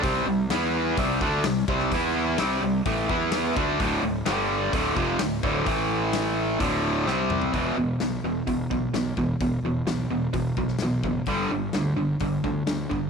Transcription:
<<
  \new Staff \with { instrumentName = "Overdriven electric guitar" } { \clef bass \time 4/4 \key c \lydian \tempo 4 = 128 <c g c'>8 <c g>8 <e b e'>4 <c g c'>8 <d a d'>8 <c g>8 <c g c'>8 | <e b e'>4 <c g c'>8 <c g>8 <a, e a>8 <e b e'>4 <d a d'>8 | <d, a, d>8 <d, a,>8 <g, d g>4 <d, a, d>8 <f, c f>8 <d, a,>8 <d, a, d>8 | <a, e a>2 <d, a, d>4 <c g c'>4 |
\key e \dorian <e, b, e>8 <e, b,>8 <e, b,>8 <e, b,>8 <e, b,>8 <e, b,>8 <e, b,>8 <e, b,>8 | <e, b,>8 <e, b,>8 <e, b,>8 <e, b,>8 <e, b,>8 <e, b,>8 <e, b,>8 <e, b,>8 | <g, d g>8 <g, d>8 <g, d>8 <g, d>8 <g, d>8 <g, d>8 <g, d>8 <g, d>8 | }
  \new Staff \with { instrumentName = "Fingered electric bass" } { \clef bass \time 4/4 \key c \lydian c,8 c,8 e,4 c,8 d,8 c,8 c,8 | e,4 c,8 c,8 a,,8 e,4 d,8 | d,,8 d,,8 g,,4 d,,8 f,,8 d,,8 d,,8 | a,,2 d,,4 c,4 |
\key e \dorian e,,8 e,,8 b,,8 e,,8 e,,8 b,,8 b,,8 e,,8 | e,,8 e,,8 b,,8 e,,8 e,,8 b,,8 b,,8 fis,,8 | g,,8 g,,8 d,8 g,,8 g,,8 d,8 d,8 g,,8 | }
  \new DrumStaff \with { instrumentName = "Drums" } \drummode { \time 4/4 <hho bd>4 <hho sn>4 <hho bd>8 bd8 <hho sn>8 bd16 sn16 | <hho bd>4 <hho sn>4 <hho bd>8 bd8 <hho sn>8 bd8 | <hho bd>4 <hho sn>4 <hho bd>8 bd8 <hho sn>8 bd8 | <hho bd>4 <hho sn>4 <hho bd>4 sn8 toml16 tomfh16 |
<hho bd>4 <hho sn>4 <hho bd>8 bd8 <hho sn>8 bd8 | <hho bd>4 <hho sn>4 <hho bd>8 bd16 sn16 <hho sn>8 bd8 | <hho bd>4 <hho sn>4 <hho bd>8 bd8 <hho sn>8 bd8 | }
>>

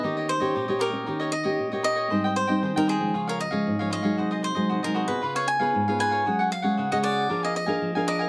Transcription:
<<
  \new Staff \with { instrumentName = "Cavaquinho" } { \time 4/4 \key aes \major \tempo 4 = 116 dis''8 c''4 bes'4 ees''4 ees''8~ | ees''8 c''8. bes'16 aes'8. bes'16 ees''4 ees''8~ | ees''8 c''8. bes'8 ces''8 des''16 aes''4 aes''8~ | aes''8 f''8. ees''16 d''8. ees''16 ees''4 ees''8 | }
  \new Staff \with { instrumentName = "Cavaquinho" } { \time 4/4 \key aes \major <ees' g' des'' ees''>16 <g' des'' ees''>16 r16 <g' des'' ees''>16 <ees' g' des'' ees''>16 <g' des'' ees''>16 <ees' g' des'' ees''>8 <ees' g' des'' ees''>16 <g' des'' ees''>16 r16 <g' des'' ees''>8 <g' des'' ees''>16 <ees' g' des'' ees''>16 <g' des'' ees''>16 | <aes' c'' ees'' g''>16 <c'' ees'' g''>16 r16 <c'' ees'' g''>16 <aes' c'' ees'' g''>16 <c'' ees'' g''>16 <aes' c'' ees'' g''>8 <f' aes' des'' f''>16 <aes' des'' f''>16 r16 <aes' des'' f''>8 <aes' des'' f''>16 <f' aes' des'' f''>16 <aes' des'' f''>16 | <ges' aes' c'' ees''>16 <aes' c'' ees''>16 r16 <aes' c'' ees''>16 <ges' aes' c'' ees''>16 <aes' c'' ees''>16 <ges' aes' c'' ees''>8 <f' ces'' des'' f''>16 <ces'' des'' f''>16 r16 <ces'' des'' f''>8 <ces'' des'' f''>16 <f' ces'' des'' f''>16 <ces'' des'' f''>16 | <ges' aes' des'' ges''>16 <aes' des'' ges''>16 r16 <aes' des'' ges''>16 <ges' aes' des'' ges''>16 <aes' des'' ges''>16 <ges' aes' des'' ges''>8 <d' bes' f'' aes''>16 <bes' f'' aes''>16 r16 <bes' f'' aes''>8 <bes' f'' aes''>16 <d' bes' f'' aes''>16 <bes' f'' aes''>16 | }
  \new Staff \with { instrumentName = "Nylon-string guitar" } { \time 4/4 \key aes \major << { <bes des' g'>8. <bes des' g'>8 <bes des' g'>8 <bes des' g'>16 <bes des' g'>8 r16 <bes des' g'>8 <bes des' g'>8. | <g c' ees'>8. <g c' ees'>8 <g c' ees'>8 <f aes des'>4 <f aes des'>8 <f aes des'>8 <ges aes ees'>16~ | <ges aes ees'>8. <ges aes ees'>8 <ges aes ees'>8 <ces' f' aes'>4 <ces' f' aes'>8 <ces' f' aes'>8. | <aes des' aes'>8 r16 <aes des' aes'>8 <aes des' aes'>8. <bes d' aes'>8. <bes d' aes'>8 <bes d' aes'>8. | } \\ { ees4 bes,4 ees4 bes,4 | aes,4 ees4 des4 aes,4 | c4 c4 des4 aes,4 | ges4 des4 f4 f4 | } >> }
>>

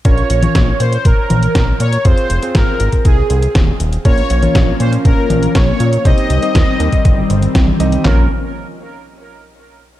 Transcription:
<<
  \new Staff \with { instrumentName = "Analog polysynth" } { \time 4/4 \key bes \dorian \tempo 4 = 120 des''4. c''8 bes'4. des''8 | c''4 bes'4 aes'4. r8 | des''4. c''8 bes'4 des''4 | ees''2.~ ees''8 r8 |
bes'8 r2. r8 | }
  \new Staff \with { instrumentName = "Electric grand piano" } { \time 4/4 \key bes \dorian <des' f' bes' des''>8. <des' f' bes' des''>2.~ <des' f' bes' des''>16 | <c' f' aes' c''>8. <c' f' aes' c''>2.~ <c' f' aes' c''>16 | <des' f' bes' des''>8. <des' f' bes' des''>2.~ <des' f' bes' des''>16 | <c' ees' g' c''>8. <c' ees' g' c''>2~ <c' ees' g' c''>8. <c' ees' g' ees''>8 |
<des' f' bes' des''>8 r2. r8 | }
  \new Staff \with { instrumentName = "Analog synth pad" } { \time 4/4 \key bes \dorian r1 | r1 | <f bes des'>1 | <ees g c'>1 |
<f bes des'>8 r2. r8 | }
  \new Staff \with { instrumentName = "Analog synth bass" } { \clef bass \time 4/4 \key bes \dorian bes,,8 bes,,8 bes,,8 bes,8 bes,,8 bes,,8 bes,,8 bes,8 | f,,8 f,,8 aes,,8 aes,,8 c,8 c,8 ees,,8 ees,,8 | bes,,8 bes,,8 bes,,8 bes,8 bes,,8 bes,,8 bes,,8 bes,8 | c,8 c,8 ees,8 ees,8 g,,8 g,,8 c,8 c,8 |
bes,,8 r2. r8 | }
  \new DrumStaff \with { instrumentName = "Drums" } \drummode { \time 4/4 <hh bd>16 hh16 hh16 <cgho hh>16 <hh bd sn>8 hh16 hh16 <hh bd>8 <cgho hh>16 hh16 <hh bd sn>8 hh16 hh16 | <hh bd>16 hh16 hh16 hh16 <hh bd sn>8 hh16 <hh bd>16 <hh bd>8 hh16 hh16 <hh bd sn>8 hh16 hh16 | <hh bd>16 hh16 hh16 <cgho hh>16 <hh bd sn>8 hh16 hh16 <hh bd>8 <cgho hh>16 hh16 <hh bd sn>8 hh16 hh16 | <hh bd>16 hh16 hh16 hh16 <hh bd sn>8 hh16 <hh bd>16 <hh bd>8 hh16 hh16 <hh bd sn>16 cgho16 hh16 hh16 |
<hc sn tomfh>4 r4 r4 r4 | }
>>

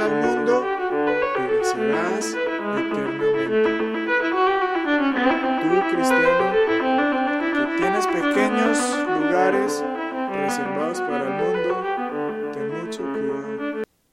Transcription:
\new Staff \with { instrumentName = "Viola" } { \time 6/8 \key a \mixolydian \tempo 4. = 70 d16 fis'16 d16 fis'16 g'16 fis'16 d16 b'16 cis''16 g'16 a'16 fis'16 | a16 e'16 a16 e'16 b'16 e'16 gis16 e'16 gis16 e'16 a'16 e'16 | a16 e'16 a16 e'16 b'16 e'16 fis'16 g'16 fis'16 e'16 d'16 cis'16 | \key g \major c'16 e'16 c'16 e'16 g'16 e'16 c'16 b'16 c''16 g'16 a'16 e'16 |
c'16 d'16 c'16 d'16 e'16 d'16 e'16 g'16 fis'16 e'16 d'16 c'16 | b16 d'16 b16 d'16 fis'16 d'16 d16 c'16 d16 c'16 e'16 c'16 | g16 b16 g16 b16 fis'16 b16 g16 a'16 b'16 fis'16 g'16 b16 | \key a \mixolydian d16 a16 d16 a16 e'16 a16 cis16 a16 cis16 a16 d'16 a16 | }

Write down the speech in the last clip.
al mundo, perecerás eternamente. Tú, cristiano, que tienes pequeños lugares reservados para el mundo, ten mucho cuidado,